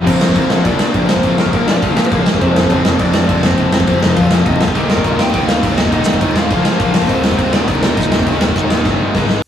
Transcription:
0.06 picked electric bass A#1, distorted electric guitar A#2 F3 A#3, lead electric guitar C4 C5, kick, crash
0.21 snare
0.29 kick
0.35 picked electric bass A#1, distorted electric guitar A#2 F3 A#3, kick, crash
0.50 picked electric bass A#1, snare
0.64 distorted electric guitar A#2 F3 A#3, picked electric bass A#2, lead electric guitar D4 D5, kick, crash
0.79 lead electric guitar D4 D5, snare
0.94 picked electric bass A#1, distorted electric guitar A#2 F3 A#3, kick, crash
1.09 lead electric guitar C4 C5, snare
1.16 kick
1.23 picked electric bass A#1, distorted electric guitar A#2 F3 A#3, kick, crash
1.38 lead electric guitar A#3 A#4, snare
1.46 kick
1.53 picked electric bass A#1, distorted electric guitar A#2 F3 A#3, lead electric guitar A#3 A#4, kick, crash
1.68 picked electric bass A#1, lead electric guitar D4 D5, snare
1.81 distorted electric guitar A#2 F3 A#3, picked electric bass A#2, lead electric guitar F4 F5, kick, crash
1.97 snare
2.12 picked electric bass A#1, distorted electric guitar A#2 F3 A#3, kick, crash
2.26 snare
2.34 kick
2.41 picked electric bass F1, distorted electric guitar F2 C3 F3, lead electric guitar C4 C5, kick, crash
2.56 snare
2.63 kick
2.70 picked electric bass F1, distorted electric guitar F2 C3 F3, kick, crash
2.85 picked electric bass F1, snare
2.99 distorted electric guitar F2 C3 F3, picked electric bass F2, lead electric guitar D4 D5, kick, crash
3.14 lead electric guitar D4 D5, snare
3.28 picked electric bass F1, distorted electric guitar F2 C3 F3, kick, crash
3.43 lead electric guitar C4 C5, snare
3.51 kick
3.58 picked electric bass F1, distorted electric guitar F2 C3 F3, kick, crash
3.73 lead electric guitar C4 C5, snare
3.80 kick
3.87 picked electric bass F1, distorted electric guitar F2 C3 F3, lead electric guitar C4 C5, kick, crash
4.02 picked electric bass F1, lead electric guitar D#4 D#5, snare
4.17 distorted electric guitar F2 C3 F3, picked electric bass F2, lead electric guitar F4 F5, kick, crash
4.31 snare
4.46 picked electric bass F1, distorted electric guitar F2 C3 F3, lead electric guitar D#4 D#5, kick, crash
4.61 picked electric bass D#1, lead electric guitar F4 F5, snare
4.68 kick
4.75 picked electric bass D#1, distorted electric guitar D#2 A#2 D#3, lead electric guitar G4 G5, kick, crash
4.90 lead electric guitar A#4 A#5, snare
4.97 kick
5.04 picked electric bass D#1, distorted electric guitar D#2 A#2 D#3, kick, crash
5.19 picked electric bass D#1, lead electric guitar G4 G5, snare
5.33 distorted electric guitar D#2 A#2 D#3, picked electric bass D#2, lead electric guitar G4 G5, kick, crash
5.48 lead electric guitar F4 F5, snare
5.63 picked electric bass D#1, distorted electric guitar D#2 A#2 D#3, kick, crash
5.77 lead electric guitar D#4 D#5, snare
5.85 kick
5.92 picked electric bass D#1, distorted electric guitar D#2 A#2 D#3, lead electric guitar D#4 D#5, kick, crash
6.06 snare
6.14 kick
6.21 picked electric bass D#1, distorted electric guitar D#2 A#2 D#3, kick, crash
6.36 picked electric bass D#1, lead electric guitar F4 F5, snare
6.50 picked electric bass A#1, distorted electric guitar A#2 F3 A#3, lead electric guitar F4 F5, kick, crash
6.65 snare
6.80 picked electric bass A#1, distorted electric guitar A#2 F3 A#3, kick, crash
6.94 snare
7.02 kick
7.08 picked electric bass D#1, distorted electric guitar D#2 A#2 D#3, lead electric guitar C4 C5, kick, crash
7.24 snare
7.31 kick
7.38 picked electric bass D#1, distorted electric guitar D#2 A#2 D#3, lead electric guitar C4 C5, kick, crash
7.53 picked electric bass D#1, lead electric guitar D4 D5, snare
7.68 distorted electric guitar D#2 A#2 D#3, picked electric bass D#2, kick, crash
7.82 lead electric guitar D4 D5, snare
7.97 picked electric bass D#1, distorted electric guitar D#2 A#2 D#3, lead electric guitar D#4 D#5, kick, crash
8.12 snare
8.19 kick
8.27 picked electric bass D#1, distorted electric guitar D#2 A#2 D#3, kick, crash
8.41 snare
8.49 kick
8.56 picked electric bass D#1, distorted electric guitar D#2 A#2 D#3, kick, crash
8.70 picked electric bass D#1, snare
8.85 picked electric bass G1, distorted electric guitar D#2 A#2 D#3, kick, snare
9.15 picked electric bass G#1, distorted electric guitar G#2 D#3 G#3, kick, snare
9.29 snare

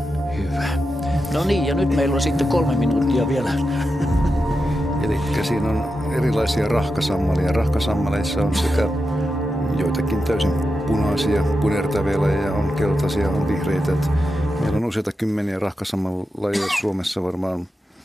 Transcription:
Already playing: synth drone D2 D3, bronze metallophone E3, ambient pad C#4 F5
1.06 ambient pad A#5
2.61 bronze metallophone A3
3.99 bronze metallophone F3
4.11 impact
5.97 ambient pad C4
6.38 bronze metallophone G#4
8.04 ambient pad G#4
13.35 ambient pad C#4
13.39 bronze metallophone E3

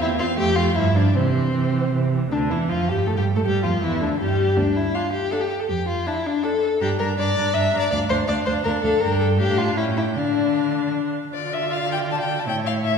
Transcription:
0.01 cello E2, viola C4, violin E4 E5
0.19 viola C4, violin F4 F5
0.37 cello F2, viola A3, violin G4 G5
0.56 viola A3, violin F4 F5
0.75 cello G2, viola F3, violin E4 E5
0.95 viola F3, violin D4 D5
1.14 cello C3, viola E3, violin C4 C5
1.33 viola E3
1.53 cello C3, viola E3
1.73 viola E3
1.92 cello C3, viola E3
2.12 viola E3
2.31 cello D2, viola D3, violin D4
2.50 cello E2, viola E3, violin E4
2.69 cello F2, viola F3, violin F4
2.88 cello G2, viola G3, violin G4
3.06 cello A2, viola A3, violin A4
3.16 cello G2, viola G3, violin G4
3.35 cello A2, viola A3, violin A4
3.45 cello G2, viola G3, violin G4
3.63 cello F2, viola F3, violin F4
3.82 cello E2, viola E3, violin E4
4.01 cello D2, viola D3, violin D4
4.20 cello G2, viola G3, violin G4
4.57 cello D2, violin D4
4.76 violin E4
4.94 viola D4, violin F4 F5
5.12 violin G4
5.31 viola D4, violin A4 F5
5.41 violin G4
5.59 violin A4
5.69 cello F2, violin G4
5.88 violin F4
6.06 viola D4, violin E4 A5
6.26 violin D4
6.43 viola D4, violin A4 A5
6.80 cello G2, viola D4, violin G4 A#5
6.99 cello G2, viola D4, violin A#4 A#5
7.18 cello G2, viola D4, violin D5 A#5
7.36 cello G2, viola D4, violin A#5
7.54 cello G2, viola D4, violin E5 A#5
7.73 cello G2, viola D4, violin A#5
7.79 violin D5
7.91 cello D2, viola D4, violin D5 F5
8.09 cello D2, viola D4, violin C5 F5
8.28 cello D2, viola D4, violin D5 F5
8.46 cello D2, viola D4, violin C5 F5
8.64 cello D2, viola D4, violin A#4 F5
8.82 cello D2, viola D4, violin A4 F5
9.00 cello G2, viola D4, violin A#4 G5
9.20 violin A4
9.38 cello A2, viola D4, violin G4 F5
9.58 violin F4
9.77 cello A2, viola C#4, violin E4 G5
9.97 violin E4
10.16 cello D3, viola D4, violin D4 F5
11.34 cello D3, viola F4, violin D5
11.53 violin E5
11.73 violin F5
11.92 violin G5
12.11 violin A5
12.20 violin G5
12.39 violin A5
12.47 cello A2, viola E4, violin C#5 G5
12.66 violin F5
12.84 violin E5

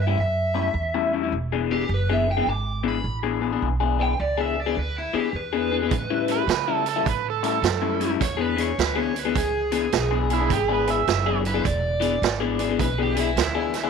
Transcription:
Already playing: upright bass G2
0.02 overdriven electric guitar E5
0.07 clean electric guitar A2 G3 C#4 E4
0.18 upright bass F#2, overdriven electric guitar E5, muted clean electric guitar stroke
0.54 clean electric guitar A2 G3 C#4 E4
0.74 upright bass E2
0.94 clean electric guitar A2 G3 C#4 E4
1.13 clean electric guitar A2 G3 C#4 E4
1.23 clean electric guitar A2 G3 C#4 E4
1.32 upright bass E1
1.52 clean electric guitar E3 B3 D4 G#4
1.70 clean electric guitar E3 B3 D4 G#4, overdriven electric guitar G4
1.89 upright bass F#1
1.94 overdriven electric guitar B4
2.09 clean electric guitar E3 B3 D4 G#4, overdriven electric guitar E5
2.27 muted clean electric guitar stroke
2.32 overdriven electric guitar G5
2.37 clean electric guitar E3 B3 D4 G#4
2.47 upright bass G#1, overdriven electric guitar D6, muted clean electric guitar stroke
2.83 clean electric guitar E3 B3 D4 G#4
2.89 overdriven electric guitar B5
3.04 upright bass A1
3.23 clean electric guitar E3 B3 D4 G#4
3.41 clean electric guitar E3 B3 D4 G#4
3.52 clean electric guitar E3 B3 D4 G#4
3.62 upright bass B1
3.80 clean electric guitar E3 B3 D4 G#4
3.99 clean electric guitar E3 B3 D4 G#4, overdriven electric guitar G5
4.20 upright bass C#2, overdriven electric guitar D5
4.38 clean electric guitar E3 B3 D4 G#4, overdriven electric guitar E5
4.56 overdriven electric guitar D5, muted clean electric guitar stroke
4.66 clean electric guitar E3 B3 D4 G#4
4.76 upright bass D2, overdriven electric guitar B4, muted clean electric guitar stroke
4.98 overdriven electric guitar E4
5.13 clean electric guitar E3 B3 D4 G#4, overdriven electric guitar G4, muted upright bass stroke
5.33 upright bass E2, overdriven electric guitar B4
5.53 clean electric guitar E3 B3 D4 G#4
5.71 clean electric guitar E3 B3 D4 G#4
5.82 clean electric guitar E3 B3 D4 G#4
5.91 upright bass A2, kick, closed hi-hat
6.10 clean electric guitar A2 G3 C#4 E4
6.28 clean electric guitar A2 G3 C#4 E4, electric slide guitar B4, closed hi-hat
6.47 upright bass C#3, snare, closed hi-hat
6.68 clean electric guitar A2 G3 C#4 E4
6.74 electric slide guitar A4
6.86 electric slide guitar A4, muted clean electric guitar stroke, closed hi-hat
6.96 clean electric guitar A2 G3 C#4 E4
7.06 upright bass A2, electric slide guitar B4, muted clean electric guitar stroke, kick, closed hi-hat
7.30 electric slide guitar A4
7.43 clean electric guitar A2 G3 C#4 E4, closed hi-hat
7.49 electric slide guitar A4
7.62 upright bass F#2, snare, closed hi-hat
7.82 clean electric guitar A2 G3 C#4 E4
7.99 clean electric guitar A2 G3 C#4 E4, closed hi-hat
8.09 clean electric guitar A2 G3 C#4 E4
8.21 upright bass E2, overdriven electric guitar C#5, kick, closed hi-hat
8.37 clean electric guitar E3 B3 D4 G#4
8.42 overdriven electric guitar B4
8.56 clean electric guitar E3 B3 D4 G#4, closed hi-hat
8.62 overdriven electric guitar C#5
8.78 upright bass D2, overdriven electric guitar B4, snare, closed hi-hat
8.96 clean electric guitar E3 B3 D4 G#4, overdriven electric guitar C#5
9.14 muted clean electric guitar stroke, closed hi-hat
9.19 overdriven electric guitar B4
9.25 clean electric guitar E3 B3 D4 G#4
9.35 upright bass C#2, overdriven electric guitar G#4, muted clean electric guitar stroke, kick, closed hi-hat
9.72 clean electric guitar E3 B3 D4 G#4, closed hi-hat
9.92 upright bass B1, snare, closed hi-hat
10.11 clean electric guitar E3 B3 D4 G#4
10.30 clean electric guitar E3 B3 D4 G#4, electric slide guitar E4, closed hi-hat
10.40 clean electric guitar E3 B3 D4 G#4
10.50 upright bass G#1, electric slide guitar G4, kick, closed hi-hat
10.68 clean electric guitar E3 B3 D4 G#4, electric slide guitar B4
10.87 clean electric guitar E3 B3 D4 G#4, electric slide guitar E5, closed hi-hat
11.07 upright bass F#1, snare, closed hi-hat
11.26 clean electric guitar E3 B3 D4 G#4
11.44 overdriven electric guitar B4, muted clean electric guitar stroke, closed hi-hat
11.54 clean electric guitar E3 B3 D4 G#4
11.64 upright bass E1, overdriven electric guitar D5, muted clean electric guitar stroke, kick, closed hi-hat
12.00 clean electric guitar E3 B3 D4 G#4, closed hi-hat
12.22 upright bass G#1, snare, closed hi-hat
12.40 clean electric guitar E3 B3 D4 G#4
12.59 clean electric guitar E3 B3 D4 G#4, closed hi-hat
12.70 clean electric guitar E3 B3 D4 G#4
12.79 upright bass B1, overdriven electric guitar B4, kick, closed hi-hat
12.98 clean electric guitar E3 B3 D4 G#4, overdriven electric guitar G4
13.15 clean electric guitar E3 B3 D4 G#4, overdriven electric guitar E4, closed hi-hat
13.36 upright bass D2, overdriven electric guitar E4, snare, closed hi-hat
13.55 clean electric guitar E3 B3 D4 G#4
13.74 muted clean electric guitar stroke, snare, closed hi-hat
13.84 clean electric guitar E3 B3 D4 G#4

